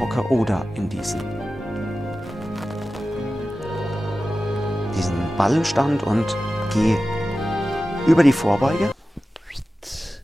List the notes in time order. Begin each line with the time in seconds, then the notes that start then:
Already playing: G#1 G#2 F3 G#3 C4 G#4 A#4 C5 F5 A#5 F6
0.04 F5
0.12 G#3 C5 F5
0.24 G#5
0.34 G#1 G#2 G#3 G#4 C5 F5 G#5 F6
0.45 C5
0.54 G#3 C5 F5
0.65 G#4
0.75 G#3 C5 F5
0.86 C4
0.96 G#1 G#2 D3 A#3 C4 F4 C5 D5 F5
1.07 C4
1.17 A#3 A#4 C5 D5
1.28 D5
1.38 A#3 G4 C5 D5 G5
1.49 A#5
1.59 G#1 G#2 A#3 F4 C5 D5 F5 D6
1.71 C5
1.81 A#3 C5 D5
1.92 A#4
2.03 F3 A#3 C5 D5
2.15 C4
2.25 G#1 G#2 D#3 G#3 G#4 C5 D#5
2.37 C4
2.48 G#3 G#4 C5 D#5
2.71 G#3 C5 D#5
2.82 G#5
2.93 G#1 G#2 G#3 D#4 G#4 C5 D#5 G#5 D#6
3.05 C5
3.16 C3 G#3 C5 D#5
3.27 G#4
3.37 A#2 D#3 G#3 C5 D#5
3.48 C4
3.58 G#1 G#2 D#3 C4 D#4 A#4 G#5 A#5, tam-tam
3.81 D#3
4.02 G#4
4.22 D#4 G#4 C5 G#5
4.45 A#4
4.84 G#2 D4 F4 F5
5.07 D#3
5.29 G#4
5.49 D#4 A#4 C5 A#5
5.93 G#4
6.12 G#1 G#2 F3 F4 G#4 C5 F5 C6
6.34 F3
6.55 F4
6.75 F4 A#4 D5 A#5
6.96 F5
7.17 F4
7.36 G#2 D#4 G4 G5
7.58 F3
7.97 F4 A#4 D5 A#5
8.20 F5
8.41 F4
8.60 G#1 G#2 F3 C4 G#4 C5 F5 C6
8.82 G#1 G#2 G#3